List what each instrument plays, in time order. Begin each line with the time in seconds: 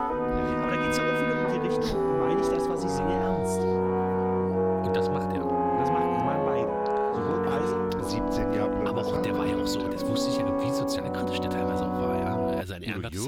Already playing: cornet A4
0.08 tuba D#2, euphonium B3, trombone D#4, french horn section F#4, cornet B4
1.00 euphonium B3, french horn section F#4
1.46 trombone D#3, french horn section A4
1.89 tuba E2, trombone E3, euphonium C#4, french horn section G4, cornet B4
2.75 tuba F#2, trombone C#3, euphonium C#4, french horn section F#4, cornet A#4
3.18 euphonium E4
3.61 trombone B2, euphonium F#4, french horn section F#4
4.48 trombone C#3, euphonium E4, french horn section A#4
4.92 euphonium D4
5.35 tuba F2, trombone F3, euphonium C#4, french horn section G#4, cornet G#4
5.78 euphonium B3
6.22 euphonium G#3, french horn section G#4, cornet C#5
6.67 trombone C#3, cornet B4
7.09 tuba F#2, trombone D3, euphonium A#3, french horn section F#4, cornet A#4
8.00 tuba G2, trombone E3, euphonium B3, french horn section D4, cornet B4
8.92 trombone D3, euphonium B3, french horn section D4, cornet B4
9.95 tuba E2, trombone G3, euphonium B3, french horn section C#4, cornet C#5
10.98 tuba F#2, trombone F#3, euphonium B3, french horn section D4, cornet B4
12.03 french horn section E4